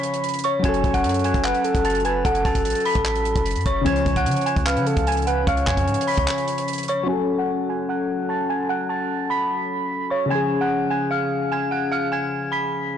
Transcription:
Already playing: C#3 F3 C#4 C#5 B5 B6
0.03 closed hi-hat
0.14 closed hi-hat
0.24 closed hi-hat
0.29 closed hi-hat
0.34 closed hi-hat
0.39 closed hi-hat
0.44 C#5 C#6, closed hi-hat
0.59 F#3 C#4
0.64 F#1 F#4 C#5 G#5 G#6, kick, closed hi-hat
0.69 A4
0.74 closed hi-hat
0.84 F#1, kick, closed hi-hat
0.94 F#5 F#6, kick, closed hi-hat
1.04 F#2, closed hi-hat
1.09 closed hi-hat
1.14 closed hi-hat
1.19 closed hi-hat
1.24 G#5 G#6, closed hi-hat
1.34 F#1, kick, closed hi-hat
1.44 B4 F#5 F#6, clap, closed hi-hat
1.55 closed hi-hat
1.64 A4, closed hi-hat
1.75 F#1, kick, closed hi-hat
1.85 A5 A6, closed hi-hat
1.90 closed hi-hat
1.95 closed hi-hat
2.00 closed hi-hat
2.05 B4 G#5 G#6, closed hi-hat
2.25 F#1 A4 F#5 F#6, kick, closed hi-hat
2.35 closed hi-hat
2.45 F#1 A5 A6, kick, closed hi-hat
2.55 kick, closed hi-hat
2.65 A1, closed hi-hat
2.70 closed hi-hat
2.75 closed hi-hat
2.80 closed hi-hat
2.85 B5 B6, open hi-hat
2.95 A1, kick, closed hi-hat
3.05 clap, closed hi-hat
3.15 closed hi-hat
3.25 closed hi-hat
3.36 F#1, kick, closed hi-hat
3.46 closed hi-hat
3.51 closed hi-hat
3.56 F#2, closed hi-hat
3.61 closed hi-hat
3.66 F#1 C#5 C#6, kick, closed hi-hat
3.82 C#3 C#4
3.86 C#2 F3 C#5 G#5 G#6, kick, closed hi-hat
3.96 closed hi-hat
4.06 C#2, kick, closed hi-hat
4.16 F#5 F#6, kick, closed hi-hat
4.26 C#3, closed hi-hat
4.31 closed hi-hat
4.36 closed hi-hat
4.41 closed hi-hat
4.46 G#5 G#6, closed hi-hat
4.56 C#2, kick, closed hi-hat
4.66 B4 F5 F6, clap, closed hi-hat
4.77 C#3, closed hi-hat
4.87 A4, closed hi-hat
4.97 C#2, kick, closed hi-hat
5.07 G#5 G#6, closed hi-hat
5.12 closed hi-hat
5.17 closed hi-hat
5.22 closed hi-hat
5.27 B4 F#5 F#6, closed hi-hat
5.47 C#2 C#5 F5 F6, kick, closed hi-hat
5.57 closed hi-hat
5.67 F2 G#5 G#6, kick, clap, closed hi-hat
5.77 kick, closed hi-hat
5.87 G#2, closed hi-hat
5.94 closed hi-hat
6.01 closed hi-hat
6.07 B5 B6, open hi-hat
6.18 C#2, kick, closed hi-hat
6.28 clap, closed hi-hat
6.38 closed hi-hat
6.48 closed hi-hat
6.58 closed hi-hat
6.68 closed hi-hat
6.73 closed hi-hat
6.78 closed hi-hat
6.83 closed hi-hat
6.88 C#5 C#6, closed hi-hat
7.03 F#3 C#4
7.09 F#4 A4 G#5
7.38 F#5 F#6
7.69 G#5 G#6
7.89 F#5 F#6
8.29 A5 A6
8.49 G#5 G#6
8.69 F#5 F#6
8.89 A5 A6
9.30 B5 B6
10.10 C#5 C#6
10.26 C#3 C#4
10.30 F3 G#5 G#6
10.35 G#4
10.61 F#5 F#6
10.90 G#5 G#6
11.11 F5 F6
11.52 G#5 G#6
11.71 F#5 F#6
11.92 F5 F6
12.12 G#5 G#6
12.52 B5 B6

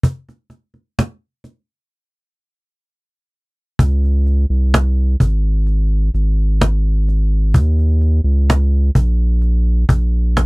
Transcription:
0.03 cajon bass
0.29 cajon slap
0.50 cajon slap
0.74 cajon slap
0.99 cajon slap
1.44 cajon slap
3.79 C#2, cajon bass
4.04 cajon slap
4.26 cajon slap
4.50 C2
4.74 cajon slap
5.20 G#1, cajon bass
5.67 cajon slap
6.14 G#1, cajon slap
6.61 cajon slap
7.08 cajon slap
7.54 D#2, cajon bass
7.79 cajon slap
8.01 cajon slap
8.24 C#2
8.50 cajon slap
8.95 A#1, cajon bass
9.42 cajon slap
9.89 A#1, cajon bass
10.37 cajon slap

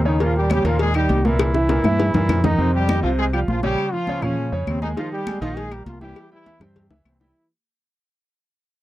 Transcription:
Already playing: D#2
0.05 C#3 D#3 C#4 D#4 C#5
0.20 A#2 F3 A#3 F4 A#4, cowbell, high conga
0.36 G3 G4, high conga
0.50 C#3 G3 C#4 G4 C#5, cowbell, high conga, claves
0.64 D#2 A#2 F3 A#3 F4 A#4, cowbell, high conga
0.79 G#3 G#4, cowbell, high conga
0.94 D#3 G3 D#4 G4 D#5, cowbell, high conga, claves
1.09 C2, cowbell, high conga
1.25 A#2 E3 A#3 E4 A#4, high conga
1.39 cowbell, high bongo, high conga, claves
1.54 E3 E4 E5, high bongo, high conga
1.69 A#2 A#3 A#4, cowbell, high bongo, high conga
1.84 G2 E3 E4 E5, low bongo, high conga, claves
2.00 cowbell, low bongo
2.14 G2 A#2 A#3 A#4, low bongo, low conga
2.29 F2 C3 C4, cowbell, low bongo, low conga, claves
2.44 D#3 D#4 D#5, low bongo, low conga
2.58 F2 C3 C4 C5, high conga
2.74 G3 G4, high conga
2.88 D#3 D#4 D#5, high conga, claves
3.03 C2 C3 F3 C4 F4 C5, high conga
3.18 G#3 G#4, high conga
3.33 F3 G3 F4 G4 F5, high conga, claves
3.47 A#1 F3 F4, high conga
3.62 C#3 G3 C#4 G4 C#5, high conga
3.78 high conga, claves
3.92 F3 F4 F5, high conga
4.07 C#3 C#4 C#5, high conga
4.22 A#2 C#3 F3 C#4 F4 F5, high conga, low conga, claves
4.37 high conga
4.52 F2 C#3 C#4 C#5, high conga
4.67 D#2 C3 C4, high conga, claves
4.82 D#3 G#3 D#4 G#4 G#5, high conga
4.96 D#3 F3 D#4 F4 D#5, cowbell, high conga
5.11 G3 G4, high conga
5.27 G#3 G#4 G#5, cowbell, high conga, claves
5.41 A#1 D#3 F3 D#4 F4 D#5, cowbell, high conga
5.56 G#3 G#4, cowbell, high conga
5.71 G3 A#3 G4 A#4 A#5, cowbell, high conga, claves
5.86 C2 F3 F4, cowbell, high conga
6.01 E3 G3 E4 G4 E5, high conga
6.16 cowbell, high conga, claves
6.31 E3 G3 E4 G4 G5, high conga
6.46 E3 E4 E5, cowbell, high conga
6.60 G2 C3 G3 C4 G4 G5, high bongo, high conga, low conga, claves
6.76 cowbell, high conga, low conga
6.90 C#2 E3 E4 E5, low bongo, high conga
7.05 C2 C3 C4, cowbell, high conga, claves
7.20 E3 G3 E4 G4 G5, low bongo

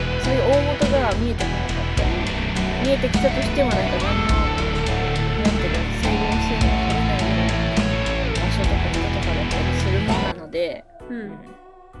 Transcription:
Already playing: E1 E2 B2 E3 G#3 B3 E4 B4
0.23 E1 E2 B2 E3 G#3 B3 E4, ride
0.38 E3 G#3 B3 E4
0.52 E2 B2 E3 G#3 B3 E4, ride
0.66 E3 G#3 B3 E4
0.82 E1 E2 B2, snare, ride
0.95 E3 G#3 B3 E4
1.10 E1 E2 B2, muted distorted electric guitar stroke, ride
1.38 E1 E2 B2 E3 G#3 B3 E4, ride
1.53 E3 G#3 B3 E4
1.68 E1 E2 B2 E3 G#3 B3 E4, ride
1.83 E3 G#3 B3 E4
1.97 B0 B1 F#2 B2 F#3 A3 D4, kick, ride
2.26 B0 F#2 B2 F#3 A3 D4, ride
2.40 F#3 A3 D4
2.44 B2
2.55 B0 B1 F#2 B2 F#3 A3 D4, ride
2.71 B2 F#3 A3 D4
2.84 F#2 B2 F#3 A3 D4, muted distorted electric guitar stroke, ride
2.99 B2 F#3 A3 D4
3.13 B0 F#2 B2 F#5, snare, ride
3.27 B2 F#3 A3 D4 E5
3.41 B0 F#2 B2 F#3 A3, muted distorted electric guitar stroke, ride
3.45 D4 B4
3.59 F#5
3.71 B0 B1 F#2 B2 F#3 A3 D4 E5, ride
3.86 B2 F#3 A3 D4 B4
4.00 E1 F#2 B2 F#3 A3 D4 A4, ride
4.14 B2 F#3 A3 D4
4.29 D1 D2 A2 D3 F#3 A3 D4, kick, ride
4.58 D1 D2 A2 D3 F#3 A3 D4, ride
4.71 D3 F#3 A3 D4, snare
4.86 D1 D2 A2 D3 F#3 A3 D4, ride
5.01 D3 F#3 A3 D4
5.15 D2 A2 D3 F#3 A3 D4, muted distorted electric guitar stroke, ride
5.29 D3 F#3 A3 D4
5.45 D1 D2 A2, snare, ride
5.59 D3 F#3 A3 D4
5.74 D1 D2 A2 D3 F#3 A3 D4, muted distorted electric guitar stroke, ride
6.03 D1 D2 A2 D3 F#3 A3 D4 F#5 A5, ride
6.18 D3 F#3 A3 D4
6.32 D1 D2 A2 D3 F#3 A3 D4 F#5 A5, ride
6.47 D3 F#3 A3 D4
6.61 A1 A2 E3 A3 C#4 E4 A4 F#5, kick, ride
6.90 A1 A2 E3 A3 C#4 E4 A4 F#5, ride
7.04 C#4 E4 A4
7.08 A3
7.19 A1 A2 E3 A3 C#4 E4 A4 C#5 E5, ride
7.34 A3 C#4 E4 A4
7.48 A2 E3 A3 C#4 E4 A4 C#5 E5, muted distorted electric guitar stroke, ride
7.63 A3 C#4 E4 A4
7.77 A1 A2 E3 C#5, snare, ride
7.92 A3 C#4 E4 A4
8.06 A1 A2 E3 A3 C#4 E4 A4, muted distorted electric guitar stroke, ride
8.35 A1 A2 E3 A3 C#4 E4 A4, ride
8.50 A3 C#4 E4 A4
8.63 E1 E2 B2 E3 G#3 B3 E4, kick, ride
8.78 E3 G#3 B3 E4
8.92 E1 E2 B2 E3 G#3 B3 E4, ride
9.21 E1 E2 B2 E3 G#3 B3 E4, ride
9.34 E3 G#3 B3 E4
9.50 E1 E2 B2 E3 G#3 B3 E4, ride
9.65 E3 G#3 B3 E4
9.79 E2 B2 E3 G#3 B3 E4, muted distorted electric guitar stroke, ride
9.93 E3 G#3 B3 E4
10.07 B0 B1 F#2 B2 F#3 D4 B5, snare
10.22 B2 F#3 D4

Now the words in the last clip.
そういう大元が見えてこなかったり、見えてきたとしてもなんか何の、なんていうか、整合性も取れないような場所とか人とかだったりするもんなので、うん。